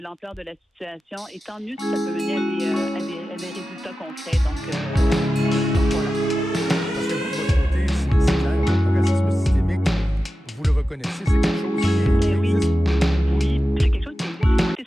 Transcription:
1.17 tambourine medium
1.17 riser medium
1.41 tambourine soft
1.78 2.30 G#3 medium
1.78 2.31 C#4 medium
1.78 2.32 E4 medium
1.78 tambourine medium
1.82 2.33 G#4 medium
1.96 tambourine medium
2.19 tambourine soft
2.19 triangle medium
2.33 2.70 G#3 medium
2.33 2.70 C#4 medium
2.33 2.71 E4 medium
2.33 2.72 F#4 medium
2.60 tambourine medium
2.72 2.96 G#3 medium
2.72 2.97 C#4 medium
2.72 2.97 E4 medium
2.76 2.98 C#5 medium
2.76 tambourine medium
3.00 tambourine soft
3.38 tambourine medium
3.38 triangle soft
3.55 tambourine soft
3.78 tambourine soft
4.17 tambourine medium
4.33 7.45 C#3 medium
4.33 7.45 G#3 medium
4.33 7.45 E4 medium
4.33 kick medium
4.33 closed hi-hat medium
4.33 tambourine medium
4.57 tambourine soft
4.72 snare soft
4.72 closed hi-hat medium
4.93 5.44 G#3 medium
4.93 5.47 C#4 medium
4.93 5.48 E4 medium
4.93 kick medium
4.93 tambourine medium
4.98 5.48 G#4 medium
5.12 snare loud
5.12 closed hi-hat medium
5.12 tambourine medium
5.36 tambourine soft
5.36 triangle medium
5.45 7.43 G#3 medium
5.45 7.45 C#4 medium
5.51 7.47 E4 medium
5.51 7.48 G#4 medium
5.51 open hi-hat medium
5.75 kick medium
5.75 tambourine medium
5.91 closed hi-hat medium
5.91 tambourine medium
6.15 tambourine soft
6.30 closed hi-hat medium
6.55 snare soft
6.55 tambourine medium
6.70 snare loud
6.70 closed hi-hat medium
6.70 tambourine medium
6.94 tambourine soft
7.09 closed hi-hat medium
7.09 triangle medium
7.33 tambourine medium
7.49 8.64 C#2 medium
7.49 kick medium
7.49 closed hi-hat medium
7.88 snare soft
7.88 closed hi-hat medium
8.09 8.62 G#3 medium
8.09 8.62 C#4 medium
8.09 8.63 E4 medium
8.09 kick medium
8.13 8.64 G#4 medium
8.28 snare loud
8.28 closed hi-hat medium
8.63 9.01 G#3 medium
8.63 9.02 C#4 medium
8.63 9.02 E4 medium
8.63 closed hi-hat medium
8.67 9.88 F#2 loud
8.67 9.03 F#4 medium
8.67 snare soft
9.04 9.28 G#3 medium
9.04 9.28 C#4 medium
9.04 9.29 E4 medium
9.04 closed hi-hat medium
9.08 9.30 C#5 medium
9.46 kick medium
9.46 closed hi-hat medium
9.86 10.21 G#1 medium
9.86 snare loud
9.86 closed hi-hat medium
10.25 closed hi-hat medium
10.49 closed hi-hat soft
10.64 kick medium
10.64 closed hi-hat medium
11.04 snare soft
11.04 closed hi-hat medium
11.25 11.77 G#3 medium
11.25 11.79 C#4 medium
11.25 11.79 E4 medium
11.25 kick medium
11.30 11.80 G#4 medium
11.43 snare loud
11.43 closed hi-hat medium
11.78 13.76 G#3 medium
11.78 13.77 C#4 medium
11.83 12.59 F#2 loud
11.83 13.79 E4 medium
11.83 open hi-hat medium
11.88 13.81 G#4 medium
12.06 kick medium
12.22 closed hi-hat medium
12.62 12.87 E2 medium
12.62 closed hi-hat medium
12.86 13.77 C#2 medium
12.86 snare soft
13.01 snare loud
13.01 closed hi-hat medium
13.41 closed hi-hat medium
13.80 kick medium
13.80 closed hi-hat medium
14.19 snare soft
14.19 closed hi-hat medium
14.41 14.75 A3 medium
14.41 14.75 C#4 medium
14.41 14.75 E4 medium
14.41 kick loud
14.46 14.75 F#4 medium
14.58 snare loud
14.58 closed hi-hat medium

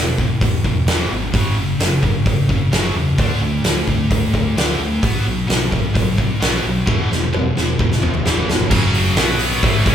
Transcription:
0.00 0.13 E1 medium
0.00 0.16 E2 medium
0.00 0.16 B2 medium
0.18 0.36 E1 medium
0.18 0.40 E2 medium
0.18 0.40 B2 medium
0.18 kick medium
0.41 0.59 E1 medium
0.41 0.63 E2 medium
0.41 0.63 B2 medium
0.41 kick loud
0.41 open hi-hat medium
0.64 0.82 E1 medium
0.64 0.85 E2 medium
0.64 0.86 B2 medium
0.64 kick medium
0.87 1.05 E1 medium
0.87 1.10 E2 medium
0.87 1.10 B2 medium
0.87 1.10 E3 medium
0.87 snare loud
0.87 open hi-hat medium
1.11 1.29 G#1 medium
1.11 1.32 E2 medium
1.11 1.32 B2 medium
1.33 1.52 F#1 medium
1.33 1.56 F#2 medium
1.33 1.56 C#3 medium
1.33 1.57 F#3 medium
1.33 kick loud
1.33 open hi-hat medium
1.56 1.74 F#1 medium
1.56 1.78 F#2 medium
1.56 1.78 C#3 medium
1.79 1.97 F#1 medium
1.79 2.01 F#2 medium
1.79 2.01 C#3 medium
1.79 snare loud
1.79 open hi-hat medium
2.03 2.21 F#1 medium
2.03 2.24 F#2 medium
2.03 2.25 C#3 medium
2.03 kick medium
2.26 2.44 F#1 medium
2.26 2.47 F#2 medium
2.26 2.48 C#3 medium
2.26 kick loud
2.26 open hi-hat soft
2.49 2.67 F#1 medium
2.49 2.70 F#2 medium
2.49 2.71 C#3 medium
2.49 kick medium
2.72 2.90 F#1 medium
2.72 2.94 F#2 medium
2.72 2.94 C#3 medium
2.72 2.95 F#3 medium
2.72 snare loud
2.72 open hi-hat medium
2.94 3.13 E2 medium
2.94 3.16 F#2 medium
2.94 3.17 C#3 medium
3.18 3.36 D2 medium
3.18 3.40 D3 medium
3.18 3.41 A3 medium
3.18 3.41 D4 loud
3.18 kick loud
3.18 open hi-hat medium
3.41 3.59 D2 medium
3.41 3.63 D3 medium
3.41 3.63 A3 medium
3.64 3.82 D2 medium
3.64 3.86 D3 medium
3.64 3.86 A3 medium
3.64 snare loud
3.64 open hi-hat medium
3.87 4.05 D2 medium
3.87 4.09 D3 medium
3.87 4.09 A3 medium
3.87 kick medium
4.10 4.28 D2 medium
4.10 4.32 D3 medium
4.10 4.32 A3 medium
4.10 kick loud
4.10 open hi-hat medium
4.34 4.52 D2 medium
4.34 4.55 D3 medium
4.34 4.55 A3 medium
4.34 kick medium
4.56 4.74 D2 medium
4.56 4.79 D3 medium
4.56 4.79 A3 medium
4.56 4.79 D4 loud
4.56 snare loud
4.56 open hi-hat medium
4.79 4.97 D2 medium
4.79 5.01 D3 medium
4.79 5.01 A3 medium
5.03 5.21 B1 medium
5.03 5.24 B2 medium
5.03 5.25 F#3 medium
5.03 5.25 B3 loud
5.03 kick loud
5.03 open hi-hat medium
5.25 5.44 B1 medium
5.25 5.47 B2 medium
5.25 5.47 F#3 medium
5.48 5.67 B1 medium
5.48 5.70 B2 medium
5.48 5.70 F#3 medium
5.48 snare loud
5.48 open hi-hat medium
5.72 5.90 B1 medium
5.72 5.93 B2 medium
5.72 5.93 F#3 medium
5.72 kick medium
5.95 6.13 B1 medium
5.95 6.16 B2 medium
5.95 6.16 F#3 medium
5.95 kick loud
5.95 open hi-hat medium
6.18 6.36 B1 medium
6.18 6.39 B2 medium
6.18 6.39 F#3 medium
6.18 kick medium
6.41 6.59 B1 medium
6.41 6.62 B2 medium
6.41 6.63 F#3 medium
6.41 6.63 B3 medium
6.41 snare loud
6.41 open hi-hat medium
6.63 6.82 B1 medium
6.63 6.85 B2 medium
6.63 6.85 F#3 medium
6.87 7.05 E1 medium
6.87 7.09 E2 medium
6.87 7.09 B2 medium
6.87 7.09 E3 loud
6.87 kick loud
7.11 7.28 E1 medium
7.11 7.32 E2 medium
7.11 7.32 B2 medium
7.11 snare medium
7.33 7.52 E1 medium
7.33 7.54 E2 medium
7.33 7.54 B2 medium
7.33 mid tom medium
7.56 7.74 E1 medium
7.56 7.78 E2 medium
7.56 7.78 B2 medium
7.56 snare medium
7.79 7.97 E1 medium
7.79 8.01 E2 medium
7.79 8.01 B2 medium
7.79 kick loud
7.92 snare medium
8.01 8.20 E1 medium
8.01 8.23 E2 medium
8.01 8.24 B2 medium
8.01 mid tom medium
8.14 mid tom medium
8.25 8.43 E1 medium
8.25 8.47 E2 medium
8.25 8.48 B2 medium
8.25 8.48 E3 medium
8.25 snare medium
8.37 floor tom medium
8.48 8.66 E1 medium
8.48 8.69 E2 medium
8.48 8.69 B2 medium
8.48 snare loud
8.60 floor tom medium
8.70 9.14 F#1 medium
8.70 9.17 F#2 medium
8.70 9.17 C#3 loud
8.70 9.17 F#3 medium
8.70 9.17 F#3 loud
8.70 9.17 C#4 medium
8.70 9.16 G#4 medium
8.70 kick loud
8.70 crash loud
8.94 open hi-hat medium
9.16 9.60 B1 medium
9.16 9.63 B2 medium
9.16 9.63 F#3 medium
9.16 9.64 B3 medium
9.16 9.64 B3 loud
9.16 9.64 F#4 medium
9.16 9.64 C#5 medium
9.16 snare loud
9.16 open hi-hat medium
9.39 open hi-hat medium
9.63 9.85 A1 medium
9.63 9.86 A2 loud
9.63 9.87 E3 medium
9.63 9.95 F#3 medium
9.63 9.87 A3 loud
9.63 9.95 C#4 medium
9.63 9.95 G#4 medium
9.63 kick loud
9.63 open hi-hat medium
9.86 9.95 C#2 loud
9.86 9.95 C#3 medium
9.86 9.95 G#3 medium
9.86 9.95 C#4 loud
9.86 kick loud
9.86 open hi-hat medium

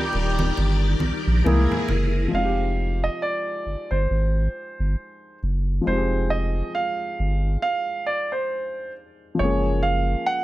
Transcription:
0.00 1.43 D#3 medium
0.00 1.41 F3 medium
0.00 0.97 G3 medium
0.00 1.41 G3 medium
0.00 1.41 D4 medium
0.00 0.97 D#4 medium
0.00 0.97 G4 medium
0.00 1.43 G4 medium
0.00 2.29 A#4 medium
0.00 0.96 D5 loud
0.00 1.42 D5 medium
0.13 0.52 D#1 medium
0.13 muted conga soft
0.39 high conga medium
0.57 0.95 G1 loud
0.57 muted conga soft
1.00 1.12 A#1 soft
1.00 high conga medium
1.27 1.43 A#1 medium
1.44 1.67 C2 loud
1.44 2.32 C3 medium
1.44 2.06 E3 medium
1.44 2.06 G#3 medium
1.44 1.88 A#3 medium
1.44 2.06 A#3 medium
1.44 2.32 E4 medium
1.44 1.88 E4 medium
1.44 2.32 G#4 medium
1.44 1.88 G#4 medium
1.44 muted conga soft
1.44 high conga medium
1.72 low conga medium
1.88 2.27 F#1 loud
1.88 muted conga soft
1.88 low conga medium
2.28 5.79 F3 medium
2.28 5.81 G#3 soft
2.33 3.09 F1 medium
2.33 5.82 C4 soft
2.33 5.83 D#4 soft
2.33 3.05 F5 medium
2.37 2.43 F4 soft
2.44 5.88 G4 medium
3.04 3.21 D#5 medium
3.22 3.93 D5 medium
3.66 3.76 G1 soft
3.91 4.07 G1 medium
3.91 5.38 C5 medium
4.10 4.48 G#1 loud
4.80 4.95 G1 medium
5.43 5.80 F#1 medium
5.81 9.33 F3 medium
5.81 9.34 G#3 soft
5.86 6.63 F1 loud
5.86 9.35 C4 medium
5.86 9.36 D#4 soft
5.86 6.32 C5 medium
5.91 5.96 G4 soft
5.97 9.41 G#4 medium
6.30 6.71 D#5 medium
6.75 7.61 F5 medium
7.19 7.57 G1 medium
7.62 8.03 F5 medium
8.06 8.30 D5 medium
8.32 8.91 C5 medium
9.35 10.44 F3 medium
9.35 9.38 G#3 soft
9.39 10.15 F#1 medium
9.39 10.44 G#3 medium
9.39 10.44 C#4 medium
9.39 9.80 C#5 medium
9.44 10.44 A#3 medium
9.44 10.44 G#4 medium
9.83 10.28 F5 medium
10.26 10.44 F#5 medium

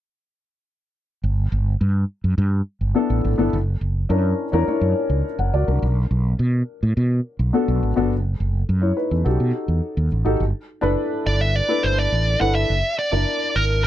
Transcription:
1.24 1.46 G1 medium
1.52 1.75 G1 medium
1.81 2.03 G2 loud
2.24 2.35 F#2 medium
2.38 2.60 G2 loud
2.81 2.92 G1 medium
2.94 3.29 B3 medium
2.94 3.30 D4 medium
2.94 3.30 E4 medium
2.94 3.30 A4 medium
3.10 3.21 A1 medium
3.25 3.36 G#1 medium
3.38 3.50 G1 medium
3.38 3.52 B3 medium
3.38 3.53 D4 medium
3.38 3.53 E4 medium
3.38 3.53 A4 medium
3.53 3.75 F#1 loud
3.81 4.04 F#1 medium
4.09 4.32 F#2 loud
4.09 4.44 C#4 medium
4.09 4.44 D4 medium
4.09 4.44 E4 medium
4.09 4.45 A#4 medium
4.52 4.64 E2 medium
4.52 4.64 C#4 medium
4.52 4.65 D4 medium
4.52 4.65 E4 medium
4.52 4.65 A#4 loud
4.67 5.24 C#4 medium
4.67 5.25 D4 medium
4.67 5.25 E4 medium
4.67 5.25 C#5 medium
4.67 muted fretless electric bass stroke soft
4.81 4.93 F#2 medium
5.10 5.21 C#2 medium
5.39 5.50 F#1 medium
5.39 5.53 A#4 medium
5.39 5.53 F#5 medium
5.54 5.65 C#2 medium
5.54 5.67 F#4 medium
5.54 5.67 D5 medium
5.67 5.79 C2 medium
5.67 5.95 D4 medium
5.67 5.95 A#4 medium
5.82 6.05 B1 loud
6.11 6.33 B1 medium
6.39 6.62 B2 loud
6.83 6.94 A2 medium
6.97 7.19 B2 medium
7.39 7.51 B1 medium
7.53 7.88 B3 medium
7.53 7.88 D4 medium
7.53 7.88 F#4 medium
7.53 7.89 A4 medium
7.68 7.79 B1 medium
7.83 7.94 G#1 medium
7.96 8.11 G1 medium
7.96 8.11 B3 medium
7.96 8.11 D4 medium
7.96 8.11 F#4 medium
7.96 8.11 A4 medium
8.11 8.34 F#1 medium
8.40 8.62 F#1 medium
8.69 8.91 F#2 medium
8.82 8.96 E4 medium
8.82 8.96 C#5 medium
8.97 9.11 D#4 medium
8.97 9.10 B4 medium
9.11 9.23 E2 medium
9.11 9.39 C#4 soft
9.11 9.24 A4 medium
9.24 9.37 B1 medium
9.24 10.05 D#4 medium
9.24 10.05 F#4 medium
9.24 10.06 G4 medium
9.24 10.06 A4 medium
9.40 9.51 B2 medium
9.68 9.80 E2 medium
9.97 10.08 D#2 medium
10.12 10.23 A1 medium
10.25 10.37 G#1 medium
10.25 10.40 D#4 medium
10.25 10.40 F#4 medium
10.25 10.40 G4 medium
10.25 10.40 A4 medium
10.40 10.51 G1 medium
10.81 10.94 F#1 medium
10.81 11.51 D4 loud
10.81 11.51 E4 medium
10.81 11.52 A4 medium
10.81 11.52 B4 medium
11.26 11.60 G1 medium
11.26 11.40 D5 medium
11.41 11.56 E5 medium
11.56 11.85 D5 medium
11.68 12.26 D4 medium
11.68 12.26 E4 medium
11.68 12.27 A4 medium
11.68 12.27 B4 medium
11.83 12.06 G1 medium
11.83 11.98 C5 medium
11.99 12.41 D5 medium
12.12 12.35 A1 medium
12.39 12.63 G1 medium
12.39 12.69 D4 medium
12.39 12.69 E4 medium
12.39 12.69 A4 medium
12.39 12.70 B4 medium
12.39 12.54 F#5 medium
12.55 12.95 E5 medium
12.70 12.81 F#1 medium
12.98 13.57 D5 medium
13.11 13.24 F#1 medium
13.11 13.81 D4 medium
13.11 13.81 E4 medium
13.11 13.81 A#4 medium
13.11 13.81 D5 medium
13.56 13.87 G#1 medium
13.56 13.83 A#4 medium

